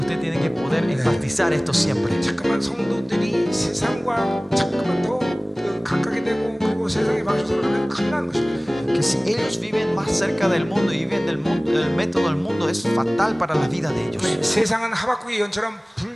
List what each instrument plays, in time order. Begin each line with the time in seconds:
0.00 tuba C#2, steel-string acoustic guitar C#3 F3 A#3 C#4 F#4
0.33 tuba B1, steel-string acoustic guitar C#3 F3 A#3 C#4 F#4
0.55 steel-string acoustic guitar A#3 C#4 F#4
0.68 tuba A#1, steel-string acoustic guitar F3 G#3 D4 F4 A#4
1.04 tuba D2, steel-string acoustic guitar F3 G#3 D4 F4 A#4
1.39 tuba F2, steel-string acoustic guitar F3 G#3 D4 F4 A#4
1.73 tuba G#2, steel-string acoustic guitar F3 G#3 D4 F4 A#4
1.95 steel-string acoustic guitar D4 F4 A#4
2.09 tuba F2, steel-string acoustic guitar F3 G#3 C#4 F4 A#4
2.42 tuba C#2, steel-string acoustic guitar F3 G#3 C#4 F4 A#4
2.77 tuba C2, steel-string acoustic guitar F3 G#3 C#4 F4 A#4
3.11 tuba A#1, steel-string acoustic guitar F3 G#3 C#4 F4 A#4
3.33 steel-string acoustic guitar C#4 F4 A#4
3.45 tuba G#1, steel-string acoustic guitar D#3 F#3 B3 D#4 G#4
3.81 tuba F1, steel-string acoustic guitar D#3 F#3 B3 D#4 G#4
4.16 tuba G1, steel-string acoustic guitar D3 F3 B3 D4 G4
4.50 tuba A1, steel-string acoustic guitar D3 F3 B3 D4 G4
4.72 steel-string acoustic guitar B3 D4 G4
4.85 tuba F#1, steel-string acoustic guitar C#3 F3 A#3 C#4 F#4
5.21 tuba G#1, steel-string acoustic guitar C#3 F3 A#3 C#4 F#4
5.56 tuba A#1, steel-string acoustic guitar C#3 F3 A#3 C#4 F#4
5.90 tuba C#2, steel-string acoustic guitar C#3 F3 A#3 C#4 F#4
6.11 steel-string acoustic guitar A#3 C#4 F#4
6.25 tuba D2, steel-string acoustic guitar D3 A3 C4 F#4 A4
6.60 tuba F#2, steel-string acoustic guitar D3 A3 C4 F#4 A4
6.94 tuba E2, steel-string acoustic guitar D3 A3 C4 F#4 A4
7.28 tuba D2, steel-string acoustic guitar D3 A3 C4 F#4 A4
7.49 steel-string acoustic guitar C4 F#4 A4
7.63 tuba C#2, steel-string acoustic guitar C#3 G#3 C4 F4 G#4
7.97 tuba F2, steel-string acoustic guitar C#3 G#3 C4 F4 G#4
8.33 tuba D#2, steel-string acoustic guitar C#3 G#3 C4 F4 G#4
8.67 tuba C#2, steel-string acoustic guitar C#3 G#3 C4 F4 G#4
8.88 steel-string acoustic guitar C4 F4 G#4
9.01 tuba C2, steel-string acoustic guitar C3 F#3 A#3 D#4 A#4
9.36 tuba A#1, steel-string acoustic guitar C3 F#3 A#3 D#4 A#4
9.70 tuba F1, steel-string acoustic guitar F3 C4 D#4 A4
10.06 tuba A1, steel-string acoustic guitar F3 C4 D#4 A4
10.27 steel-string acoustic guitar C4 D#4 A4
10.40 tuba A#1, steel-string acoustic guitar F3 G#3 C#4 F4 A#4
10.75 tuba C2, steel-string acoustic guitar F3 G#3 C#4 F4 A#4
11.10 tuba C#2, steel-string acoustic guitar F3 G#3 C#4 F4 A#4
11.44 tuba D#2, steel-string acoustic guitar F3 G#3 C#4 F4 A#4
11.66 steel-string acoustic guitar C#4 F4 A#4
11.79 tuba F2, steel-string acoustic guitar F3 G#3 C#4 F4 A#4
12.14 tuba F#2, steel-string acoustic guitar F3 G#3 C#4 F4 A#4
12.48 tuba G#2, steel-string acoustic guitar F3 G#3 C#4 F4 A#4
12.83 tuba A#2, steel-string acoustic guitar F3 G#3 C#4 F4 A#4
13.06 steel-string acoustic guitar C#4 F4 A#4
13.18 tuba D#2, steel-string acoustic guitar D#3 A#3 C#4 F#4 A#4
13.52 tuba C#2, steel-string acoustic guitar D#3 A#3 C#4 F#4 A#4
13.87 tuba A#1, steel-string acoustic guitar D#3 A#3 C#4 F#4 A#4
14.22 tuba F#1, steel-string acoustic guitar D#3 A#3 C#4 F#4 A#4
14.42 steel-string acoustic guitar C#4 F#4 A#4
14.56 tuba C#2, steel-string acoustic guitar C#3 G#3 B3 F4 G#4